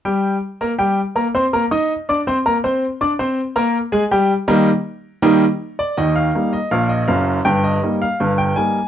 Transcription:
<<
  \new Staff \with { instrumentName = "Grand piano" } { \time 2/4 \key ees \major \tempo 4 = 81 <g g' g''>8. <bes bes' bes''>16 <g g' g''>8 <bes bes' bes''>16 <c' c'' c'''>16 | <bes bes' bes''>16 <ees' ees'' ees'''>8 <d' d'' d'''>16 <c' c'' c'''>16 <bes bes' bes''>16 <c' c'' c'''>8 | <d' d'' d'''>16 <c' c'' c'''>8 <bes bes' bes''>8 <aes aes' aes''>16 <g g' g''>8 | <ees g bes ees'>8 r8 <ees g bes ees'>8 r16 d''16 |
ees''16 f''8 ees''16 f''16 ees''16 f''8 | g''16 ees''8 f''8 g''16 aes''8 | }
  \new Staff \with { instrumentName = "Grand piano" } { \clef bass \time 2/4 \key ees \major r2 | r2 | r2 | r2 |
<ees, ees>8 <g bes ees'>8 <bes,, bes,>8 <ges,, ges,>8 | <g,, g,>8 <g bes ees'>8 <g,, g,>8 <g bes ees'>8 | }
>>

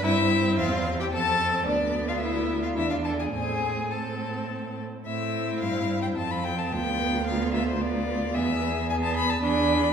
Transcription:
<<
  \new Staff \with { instrumentName = "Violin" } { \time 3/4 \key a \minor \tempo 4 = 109 e''4 f''8. g''16 a''4 | d''8. f''16 e''8. f''16 e''16 f''16 a''16 gis''16 | gis''4 a''4. r8 | e''4 f''8. g''16 a''16 b''16 g''16 a''16 |
g''4 f''8 e''16 c''16 d''4 | e''4 gis''16 a''16 b''16 a''16 b''4 | }
  \new Staff \with { instrumentName = "Violin" } { \time 3/4 \key a \minor e'4 f'8. g'16 a'4 | d'8. f'16 e'8. f'16 e'16 f'16 a'16 gis'16 | gis'4 a'4. r8 | e'2 f'4 |
f'4 f'4 f'4 | gis'4 gis'4 gis'4 | }
  \new Staff \with { instrumentName = "Viola" } { \time 3/4 \key a \minor c'2 c'4 | b2 d'4 | c'4 c'4. r8 | c'2 c'4 |
b4 b4 b4 | b4 b4 d'4 | }
  \new Staff \with { instrumentName = "Cello" } { \clef bass \time 3/4 \key a \minor g,4 e,4 f,4 | d,2 e,4 | a,2~ a,8 r8 | a,4 g,4 f,4 |
d,2. | e,2 e,4 | }
>>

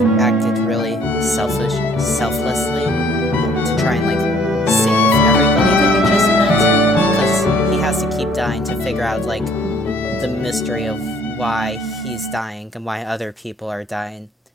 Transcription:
<<
  \new Staff \with { instrumentName = "Violin" } { \time 2/4 \key d \major \tempo 4 = 128 cis''4 e''8 g''8 | fis''4 a''8 e''8 | d''8 fis''8 fis''4 | g''4 b''8 fis''8 |
e''8 g''8 r4 | a''8 cis'''8 b''8 fis''8 | g''4 e''4 | fis''4 a''8 e''8 |
d''4 r4 | r8 fis''16 e''16 d''16 cis''8 b'16 | a'4 e''4 | fis''2~ |
fis''2 | }
  \new Staff \with { instrumentName = "Viola" } { \time 2/4 \key d \major cis'4. r8 | a'2 | b'4 a'4 | g'4 fis'4 |
g'4 b'4 | cis''4 d''4 | e''2 | d''4 cis''4 |
fis'4. r8 | r2 | r2 | r2 |
r2 | }
  \new Staff \with { instrumentName = "Grand piano" } { \time 2/4 \key d \major a,16 e''16 cis'16 e''16 e'16 e''16 cis'16 e''16 | d,16 a'16 fis'16 d''16 cis,16 a'16 g'16 e''16 | d,16 a'16 fis'16 d''16 fis'16 d''16 a'16 d''16 | e,16 g'16 e'16 b'16 dis,16 a'16 fis'16 b'16 |
e,16 g'16 e'16 b'16 e'16 b'16 g'16 b'16 | a,16 a'16 e'16 cis''16 d,16 a'16 d'16 d''16 | b,,16 g'16 d'16 d''16 b,,16 gis'16 e'16 d''16 | a,,16 a'16 d'16 d''16 a,,16 a'16 g'16 cis''16 |
d,16 a'16 fis'16 d''16 fis'16 d''16 a'16 d''16 | \tuplet 3/2 { d,8 fis'8 a,8 a8 d''8 fis'8 } | \tuplet 3/2 { d,8 g'8 a,8 a8 cis''8 g'8 } | <d, d a fis' d'' fis''>2~ |
<d, d a fis' d'' fis''>2 | }
  \new Staff \with { instrumentName = "Cello" } { \clef bass \time 2/4 \key d \major a4 r4 | a4 g4 | a2 | b4 a4 |
g2 | a2 | g4 gis4 | a4 g4 |
fis4. r8 | r8 fis8 r8 fis8 | r8 g8 r8 g8 | a2~ |
a2 | }
>>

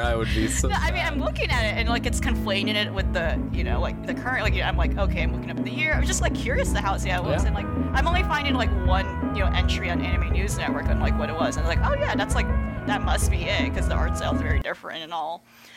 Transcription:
<<
  \new Staff \with { instrumentName = "Clean electric guitar" } { \time 4/4 \key a \lydian \tempo 4 = 164 r1 | b'8 e''4 dis''8 b'4 e''8 dis''8~ | dis''8 cis''4 fis'8 a'8 e''8 dis''4 | b'8 e''4 dis''8 b'4 e''8 dis''8~ |
dis''8 cis''4 fis'8 a'8 e''8 dis''4 | gis'8 b'8 gis'8 dis''4 e''4 fis''8~ | fis''8 b'8 dis''8 b'8 cis''8 dis''4 r8 | gis'8 b'8 gis'8 dis''4 e''4 fis''8~ |
fis''8 b'8 cis''8 b'8 cis''8 dis''4 r8 | gis'8 b'8 gis'8 dis''4 e''4 fis''8 | }
  \new Staff \with { instrumentName = "Trumpet" } { \time 4/4 \key a \lydian r1 | r1 | r1 | r1 |
r1 | r8 dis'4 fis'8 gis'4 cis''8. b'16 | b'4 gis'4 fis'8. e'16 dis'8. r16 | r8 e'4 fis'8 gis'4 cis''8. b'16 |
b'8 b'8 a'8 b'8 cis''8. fis'16 gis'8. r16 | r8 e'4 fis'8 gis'4 cis''8. r16 | }
  \new Staff \with { instrumentName = "Overdriven electric guitar" } { \time 4/4 \key a \lydian r1 | <a cis' e' a'>8 r4. <a cis' e' a'>8 r8 <a cis' e' a'>8 r8 | <a cis' e' a'>8 r4. <a cis' e' a'>8 r8 <a cis' e' a'>8 r8 | <fis b dis' a'>8 r4. <fis b dis' a'>8 r8 <fis b dis' a'>8 r8 |
<fis b dis' a'>8 r4. <fis b dis' a'>8 r8 <fis b dis' a'>8 r8 | <e gis b e'>8 <gis b e'>8 <e gis b e'>8 <e gis b e'>8 <e gis b e'>8 <gis b e'>8 <e gis b e'>8 <gis b e'>8 | <e gis b e'>8 <gis b e'>8 <e gis b e'>8 <e gis b e'>8 <e gis b e'>8 <gis b e'>8 <e gis b e'>8 <gis b e'>8 | <a, e a cis' e'>8 <a cis' e'>8 <e a cis' e'>8 <a, e a cis' e'>8 <e a cis' e'>8 <a cis' e'>8 <a, e a cis' e'>8 <a cis' e'>8 |
<a, e a cis' e'>8 <a cis' e'>8 <e a cis' e'>8 <a, e a cis' e'>8 <e a cis' e'>8 <a cis' e'>8 <a, e a cis' e'>8 <a cis' e'>8 | <e gis b e'>8 <gis b e'>8 <e gis b e'>8 <e gis b e'>8 <e gis b e'>8 <gis b e'>8 <e gis b e'>8 <gis b e'>8 | }
  \new Staff \with { instrumentName = "Clean electric guitar" } { \time 4/4 \key a \lydian << { r1 | r4 cis'4 fis'8 cis'8 fis'8 a'8 | r4 cis'4 fis'8 cis'8 fis'8 a'8 | r4 a4 cis'8 a8 cis'8 fis'8~ |
fis'4 a4 cis'8 a4. | r1 | r1 | r1 |
r1 | r1 | } \\ { r1 | a,8 e4 e2~ e8 | a,8 e4 e2~ e8 | b,8 dis4 dis2~ dis8 |
b,8 dis4 dis4. cis8 dis8 | r1 | r1 | r1 |
r1 | r1 | } >> }
  \new Staff \with { instrumentName = "Fingered electric bass" } { \clef bass \time 4/4 \key a \lydian b,,8 b,,16 b,,8. fis,8 b,,8 b,,4 b,,8 | a,,8 r16 a,,8. e,8 a,2 | a,,8 a,,16 a,,8. e,8 a,,8 a,,4 a,,8 | b,,8 r16 b,,8. fis,8 b,2 |
b,,8 b,,16 b,,8. fis,8 b,,8 b,,4 dis,8 | e,8 gis,16 e,8. e4~ e16 e,4~ e,16 | e,8 e,16 e,16 r16 e,16 e,4~ e,16 e,4~ e,16 | a,,8 cis,16 a,,8. a,4~ a,16 a,,4~ a,,16 |
a,,8 a,,16 a,,16 r16 a,,16 a,,4~ a,,16 a,,4~ a,,16 | e,,8 gis,,16 e,,8. e,4~ e,16 e,,4~ e,,16 | }
  \new DrumStaff \with { instrumentName = "Drums" } \drummode { \time 4/4 <bd cymr>8 cymr16 bd16 <cymr sn>8 <bd cymr>8 <bd cymr>8 cymr8 <cymr sn>8 cymr8 | <bd cymr>8 cymr16 bd16 <cymr sn>8 <bd cymr>8 <bd cymr>8 cymr8 <cymr sn>8 cymr16 sn16 | <bd cymr>8 cymr16 bd16 <cymr sn>8 <bd cymr>8 <bd cymr>8 cymr8 <cymr sn>8 <cymr sn>8 | <bd cymr>8 cymr16 <bd sn>16 <cymr sn>8 <bd cymr>8 <bd cymr>8 cymr8 <cymr sn>8 cymr8 |
<bd cymr>8 cymr16 bd16 <cymr sn>16 sn16 <bd cymr>8 <bd sn>4 toml8 tomfh8 | <cymc bd>8 cymr8 <cymr sn>8 <bd cymr>8 <bd cymr>8 cymr8 <cymr sn>8 <bd cymr>8 | <bd cymr>8 cymr8 <cymr sn>8 <bd cymr>8 <bd cymr>8 cymr8 <cymr sn>8 <bd cymr>8 | <bd cymr>8 cymr8 <cymr sn>8 <bd cymr>8 <bd cymr>8 cymr8 <cymr sn>8 <bd cymr>8 |
<bd cymr>8 cymr8 <cymr sn>8 <bd cymr>8 <bd cymr>8 cymr8 <cymr sn>8 <bd cymr>8 | <cymc bd>8 cymr8 <cymr sn>8 <bd cymr>8 <bd cymr>8 cymr8 <cymr sn>8 <bd cymr>8 | }
>>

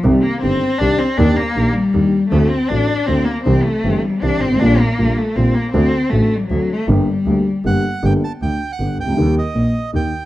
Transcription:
<<
  \new Staff \with { instrumentName = "Bandoneon" } { \time 3/4 \key g \minor \tempo 4 = 158 r2. | r2. | r2. | r2. |
r2. | r2. | r2 fis''4 | g''8 a''8 g''8. fis''8. g''8~ |
g''8 ees''4. g''4 | }
  \new Staff \with { instrumentName = "Cello" } { \time 3/4 \key g \minor g8 bes8 c'4 d'8 c'8 | d'8 bes4 g4. | a8 c'8 d'4 c'8 bes8 | c'8 a4 g8 d'8 c'8 |
d'8 bes4 a8 c'8 bes8 | c'4 \tuplet 3/2 { a4 g8 fis4 a8 } | g2~ g8 r8 | r2. |
r2. | }
  \new Staff \with { instrumentName = "Upright piano" } { \clef bass \time 3/4 \key g \minor <c, c ees g c' g'>8 r8 <g,, g, ees g c' g'>8 r8 <c, c ees g c' g'>8 r8 | <ees, ees bes d' g'>8 r8 <bes,, bes, ees bes d' g'>8 r8 <ees, ees bes d' g'>8 r8 | <d, d a c' fis'>8 r8 <a,, a, d a c' fis'>8 r8 <d, d a c' fis'>8 r8 | <c, c e g c' g'>8 r8 <g,, g, e g c' g'>8 r8 <c, c e g c' g'>8 r32 g,,32 aes,,32 a,,32 |
<bes,, bes, d g bes f'>8 r8 <bes,, bes, d g bes f'>8 r8 <bes,, bes, d g bes f'>8 r8 | <d, d a c' fis'>8 r8 <a,, a, d a c' fis'>8 r8 <d, d a c' fis'>8 r8 | <g,, g, d g bes g'>8 r8 <d, d g bes g'>8 r8 <g,, g, d g bes g'>8 r8 | <g,, g, d g bes g'>8 r8 <d, d>8 r8 <g,, g,>8 r32 c,32 cis,32 d,32 |
<ees, ees g bes g'>8 r8 <bes,, bes,>8 r8 <ees, ees>8 r8 | }
  \new Staff \with { instrumentName = "Double bass" } { \clef bass \time 3/4 \key g \minor c,8 r8 g,,8 r8 c,8 r8 | ees,8 r8 bes,,8 r8 ees,8 r8 | d,8 r8 a,,8 r8 d,8 r8 | c,8 r8 g,,8 r8 c,8 aes,,8 |
bes,,8 r8 bes,,8 r8 bes,,8 r8 | d,8 r8 a,,8 r8 d,8 r8 | g,,8 r8 d,8 r8 g,,8 r8 | g,,8 r8 d,8 r8 g,,8 cis,8 |
ees,8 r8 bes,,8 r8 ees,8 r8 | }
>>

